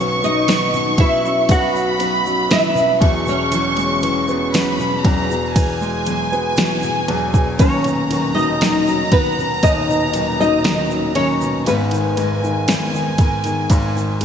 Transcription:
Already playing: B1 B2 F#3 B3 C#4 D#4 B4 C#5 C#6
0.21 F#3 C#4 D#4 B4 D#5, shaker
0.47 B2 D#3 F#3 B3 C#4 D#4 B4, snare, ride, shaker
0.74 B2, shaker
0.97 F#3 B3 C#4 D#4 E4 B4 E5, kick, ride
1.23 F#3 C#4 D#4 B4, shaker
1.48 B1 B2 F#4 F#5 B5, kick, ride, shaker
1.74 F#3, shaker
1.99 F#3 B3 C#4 D#4 B4, ride, shaker
2.24 F#3 C#4 D#4 B4, shaker
2.49 B2 D#3 F#3 B3 C#4 D#4 E4 B4 E5, snare, ride, shaker
2.75 B2 F#3 C#4 D#4 B4, shaker
3.01 E1 E2 F#3 B3 F#4 G#4 C#6, kick, ride
3.26 B2 C#4 C#5, shaker
3.51 E3 F#3 B3 F#4 G#4, ride, shaker
3.77 G#3, ride, shaker
4.02 E3 F#3 B3 F#4 G#4, ride, shaker
4.28 B3 F#4 G#4, shaker
4.54 E3 F#3 B3 F#4 G#4 B5, snare, ride, shaker
4.79 B2, shaker
5.04 E1 E2 F#3 B3 F#4 G#4 A#5, kick, ride
5.30 B2 B3 F#4 G#4, shaker
5.55 E3 G#5, kick, ride, shaker
5.81 G#3, shaker
6.06 E3 F#3 B3 F#4 G#4, ride, shaker
6.32 B3 F#4 G#4, shaker
6.57 E3 F#3 B3 F#4 G#4, snare, ride, shaker
6.83 B2 B3 F#4 G#4, shaker
7.08 E1 E2 F#3 B3 F#4 G#4, ride
7.34 B2, kick, shaker
7.59 D#1 D#2 D#3 F#3 C#4 D#4 B4 C#5 A#5, kick, ride, shaker
7.84 B2, ride, shaker
8.10 D#3 F#3 C#4 D#4 B4, ride, shaker
8.35 F#3 C#4 D#4 B4 D#5, shaker
8.61 D#3 F#3 C#4 D#4 B4, snare, ride, shaker
8.87 F#3, shaker
9.12 D#3 F#3 B3 C#4 D#4 B4, kick, ride
9.37 B2 C#4 D#4 B4, shaker
9.63 D#1 D#2 D#4 D#5, kick, ride, shaker
9.89 B2, shaker
10.13 D#3 F#3 C#4 D#4 B4, ride, shaker
10.39 F#3 C#4 D#4 B4 D#5, shaker
10.64 D#3 F#3 C#4 D#4 B4, snare, ride, shaker
10.90 F#3 C#4 D#4 B4, shaker
11.15 D#3 F#3 C#4 D#4 B4 C#5, ride
11.41 B2, shaker
11.66 G#1 G#2 D#3 G#3 B3 D#4 B4 G#5, ride, shaker
11.91 D#3, ride, shaker
12.17 G#2 G#3 B3 D#4 A#4, ride, shaker
12.43 D#3 G#3 B3 D#4 A#4, shaker
12.68 G#2 D#3 G#3 B3 D#4, snare, ride, shaker
12.94 D#3, shaker
13.18 G#2 G#3 B3 D#4 A#4, kick, ride, shaker
13.44 D#3 G#3 B3 D#4, ride, shaker
13.70 G#1 G#2, kick, ride, shaker
13.96 D#3, shaker
14.21 G#2 G#3, ride, shaker

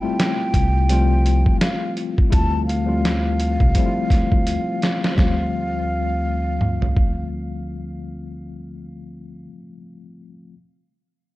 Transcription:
Already playing: G3 A3 C4 E4 F4 G5
0.02 G3 A3 C4 E4 F4
0.20 snare, closed hi-hat
0.54 C2, kick, closed hi-hat
0.89 F3 G3 A3 C4 F4, closed hi-hat
1.26 closed hi-hat
1.46 kick
1.61 F5, snare, closed hi-hat
1.97 closed hi-hat
2.18 kick
2.30 D2 G3 A3 C4 E4 F4 A5, kick, closed hi-hat
2.67 F5, closed hi-hat
2.86 F3 G3 A3 C4 F4
3.05 snare, closed hi-hat
3.40 closed hi-hat
3.60 C2, kick
3.75 F3 G3 A3, kick, closed hi-hat
3.79 C4 E4
3.86 F4
4.10 D2, kick, snare, closed hi-hat
4.32 kick
4.47 closed hi-hat
4.82 snare, closed hi-hat
5.04 snare
5.12 F3 G3
5.18 D2 A3 C4 F5, kick, snare
5.24 F4
6.61 mid tom
6.82 floor tom
6.97 kick

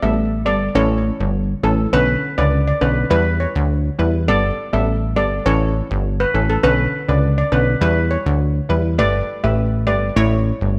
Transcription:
0.02 A1 G3 B3 A4 E5
0.45 G1 G3 B3 A4 D5
0.75 A1 E3 C#4 A4 C#5
1.20 G1
1.63 A1 E3 C#4 A4
1.93 B1 D3 C#4 B4
2.38 C#2 D3 C#4 B4 D5
2.68 D5
2.81 B1 D3 C#4 B4
3.10 E2 G3 E4 B4
3.40 C#5
3.56 D2
3.99 E2 G3 E4 B4
4.28 G1 G3 B3 A4 D5
4.73 A1 G3 B3 A4 E5
5.16 G1 G3 B3 A4 D5
5.46 A1 E3 C#4 A4 C#5
5.91 G1
6.20 B4
6.34 A1 E3 C#4 A4
6.50 A4
6.63 B1 D3 C#4 B4
7.08 C#2 D3 C#4 B4 D5
7.38 D5
7.52 B1 D3 C#4 B4
7.81 E2 G3 E4 B4
8.11 C#5
8.26 D2
8.69 E2 G3 E4 B4
8.98 G1 A3 G4 B4 D5
9.44 A1 A3 G4 B4 E5
9.87 G1 A3 G4 B4 D5
10.16 A1 A3 E4 C#5
10.61 G1

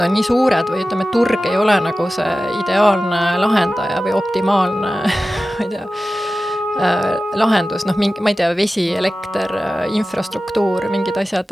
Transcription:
0.00 G#4
0.37 G#4
0.74 F#4
1.13 F4
1.49 G#4
1.87 F#4
2.25 F4
3.33 G#4
3.72 B4
4.10 A#4
4.50 G#4
4.93 F#4
5.37 A#4
5.83 G#4
8.85 F#3
10.31 A#4

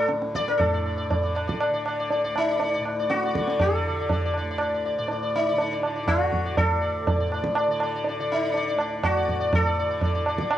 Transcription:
Already playing: D2 A2 D3
0.09 D3, tabla te
0.22 tabla te
0.35 D5, tabla ke
0.48 A#4, tabla te
0.58 A2 A4 D5, tabla tin, tabla ge
0.74 D5
0.86 D5
0.97 D5
1.10 D5, tabla tin, tabla ge
1.14 D3
1.23 D5
1.34 D5, tabla na
1.47 D5, tabla ke
1.60 D5, tabla na
1.70 D3 D5
1.86 D5, tabla na
1.99 D5
2.10 D5, tabla tin
2.24 D2 D5
2.36 D#4, tabla na
2.50 D5
2.60 D5, tabla tin
2.74 D5
2.79 A2
2.85 tabla na
2.99 D5
3.10 F#4, tabla te
3.23 D5, tabla te
3.35 D3 D5, tabla ke
3.48 D5, tabla te
3.60 A4, tabla tin, tabla ge
3.75 D5
3.87 D3 D5
4.00 D5
4.10 D5, tabla tin, tabla ge
4.25 D5
4.34 D5, tabla na
4.42 D2
4.51 D5
4.58 D5, tabla na
4.74 D5
4.85 D5
4.98 A2 D5
5.08 D5, tabla tin
5.23 D5
5.36 D#4
5.49 D3 D5
5.58 D5, tabla tin
5.73 D5
5.83 D5, tabla na
5.96 D5
6.06 D3 F#4, tabla na, tabla ge
6.33 tabla ge
6.45 D5
6.57 D2 A4, tabla tin, tabla ge
6.81 D5
7.07 D5, tabla tin, tabla ge
7.16 A2
7.20 D5
7.32 D5, tabla na
7.44 tabla ke
7.55 D5, tabla na
7.68 D3 D5
7.80 D5, tabla na
7.96 D5
8.04 tabla tin
8.09 D5
8.20 D3 D5
8.32 D#4
8.44 D5
8.54 D5, tabla tin
8.68 D5
8.76 D2, tabla na
8.80 D5
9.03 F#4, tabla na, tabla ge
9.17 D5
9.28 A2 D5, tabla ge
9.40 D5
9.53 A4, tabla tin, tabla ge
9.66 D5
9.79 D3 D5
9.90 D5
10.01 D5, tabla tin, tabla ge
10.15 D5
10.26 D5, tabla na
10.36 D3 D5, tabla ke
10.51 D5, tabla na

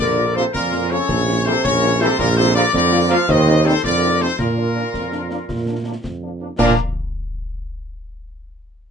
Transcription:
0.00 A#1 D3 A#4 D5
0.18 F3 A#3 F4
0.35 C3 F3 A#3 F4 A4 C5
0.53 F2 A#2 F4 A#4, concert bass drum, snare
0.73 F3 A#3 F4, snare
0.90 C#3 F3 A#3 F4 A4 C#5, snare
1.09 A#1, concert bass drum, snare
1.27 G3 A#3 E4, snare
1.45 C3 E3 G3 A#3 E4 A4 C5, snare
1.64 A#1 C#3 A#4 C#5, concert bass drum, snare
1.83 G3 A#3 E4
2.00 C3 E3 G3 A#3 E4 A4 C5, snare
2.19 A#1 A#2 F4 A#4, concert bass drum, snare, crash
2.37 C3 F3 A#3 F4 A4 C5
2.55 D3 F3 A#3 F4 A#4 D5
2.73 F2 D3 A#4 D5, concert bass drum, snare
2.92 F3 A#3 F4, snare
3.09 F3 A#3 F4 D5 F5, snare
3.28 D#2 D#3 C5 D#5, concert bass drum, snare
3.46 G3 C4 D#4, snare
3.65 C3 G3 C4 D#4 A4 C5, snare
3.83 F2 D3 A#4 D5, concert bass drum, snare
4.02 A3 C4 D#4
4.20 C3 A3 C4 D#4 A4 C5, snare
4.38 A#2 F4 A#4, concert bass drum, snare, crash
4.57 F3 A#3 D4
4.74 F3 A#3 D4
4.94 F2, concert bass drum, snare
5.12 F3 A#3 D4, snare
5.29 F3 A#3 D4, snare
5.49 A#2, concert bass drum, snare
5.66 F3 A#3 D4
5.85 F3 A#3 D4
6.04 F2, concert bass drum, snare
6.23 F3 A#3 D4
6.40 F3 A#3 D4
6.58 A#2 F3 A#3 D4 A#4 A#5, concert bass drum, snare, crash

